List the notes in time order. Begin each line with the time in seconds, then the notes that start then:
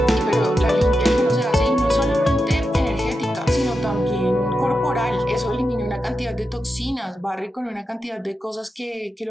Already playing: D3 F#3 B3 F#4 A4 B4
0.08 B1 A4, snare, closed hi-hat
0.21 closed hi-hat
0.33 B2 B3 D4 F#4 B4, closed hi-hat
0.45 closed hi-hat
0.57 B1 B4, kick, closed hi-hat
0.69 D5, closed hi-hat
0.81 B1, kick, closed hi-hat
0.93 B1 B4, closed hi-hat
1.06 B1 B3 D4 A4, snare, closed hi-hat
1.18 closed hi-hat
1.30 B2, closed hi-hat
1.42 closed hi-hat
1.54 A1 C#3 E3 A3 C#4 E4 A4 C#5, kick, closed hi-hat
1.66 closed hi-hat
1.78 A1, closed hi-hat
1.90 A1 A3 C#4 G4 B4, closed hi-hat
2.02 A1, closed hi-hat
2.15 closed hi-hat
2.26 A2 C#5, kick, closed hi-hat
2.39 A3 C#4 E4, closed hi-hat
2.51 A1, kick, closed hi-hat
2.63 closed hi-hat
2.75 A1 B4, kick, closed hi-hat
2.87 A1, closed hi-hat
2.99 A1 A4, closed hi-hat
3.11 closed hi-hat
3.23 A2 A4, closed hi-hat
3.36 closed hi-hat
3.46 B1 D3 F#3 B3 D4 F#4 B4, kick, crash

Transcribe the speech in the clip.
y, pero la limpia que uno se hace y no es solamente energética, sino también corporal. Eso elimina una cantidad de toxinas, barre con una cantidad de cosas que, que el